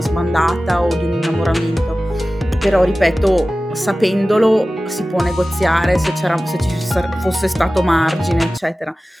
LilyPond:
<<
  \new Staff \with { instrumentName = "Synth bell" } { \time 4/4 \key ees \minor \tempo 4 = 140 r1 | r1 | r1 | ees'''4 r2. |
f'''4 r2. | }
  \new Staff \with { instrumentName = "Grand piano" } { \time 4/4 \key ees \minor aes'8. ges'16 bes'8. aes'16 bes'4 aes'8 bes'8 | ces''8. aes'16 bes'8. ces''16 bes'8 aes'8 bes'4 | aes'8. fis'16 bes'8. aes'16 fis'8. fis'16 aes'8 fis'8 | bes''8. aes''16 bes''8. ces'''16 bes''8 aes''8 bes''4 |
aes''8. ges''16 bes''8. aes''16 bes''4 aes''8 bes''8 | }
  \new Staff \with { instrumentName = "Clean electric guitar" } { \time 4/4 \key ees \minor <bes, ges bes ees' ees''>8 ges8 bes8 ees'8 ees''8 ees'8 bes8 ges8 | aes,8 ees8 aes8 ces'8 ees'8 ces'8 aes8 ees8 | b,8 dis8 fis8 b8 dis'8 b8 fis8 dis8 | ees8 ges8 bes8 ees'8 ees''8 ees'8 bes8 ges8 |
bes,8 ges8 bes8 ees'8 ees''8 ees'8 bes8 ges8 | }
  \new Staff \with { instrumentName = "808-style bass" } { \clef bass \time 4/4 \key ees \minor ees,4 d,16 ees,16 d,4 ees8 ges,16 bes,8. | aes,,4. ees,16 aes,,4 ees,16 aes,,16 aes,,8. | r1 | ees,4. ees16 ees4. bes,8. |
ees,4 d,16 ees,16 d,4 ees8 ges,16 bes,8. | }
  \new DrumStaff \with { instrumentName = "Drums" } \drummode { \time 4/4 <hh bd>4 hh8 <hh bd>8 hh8. <hc hh>16 r16 bd16 <hc hh>8 | <hh bd>4 hh8 bd16 bd16 <hc hh>8. hh16 r16 bd16 hh16 hh16 | r4 r4 r4 r4 | <cymc hh bd>4 hh8 bd16 bd16 <hc hh>8. hh16 r16 bd16 hh16 hh16 |
<hh bd>8 ss8 hh8 <hh bd>8 hh8. <hc hh>16 r16 bd16 <hc hh>8 | }
>>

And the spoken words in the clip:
sbandata o di un innamoramento, però ripeto, sapendolo si può negoziare se, c'era, se ci fosse stato margine, eccetera.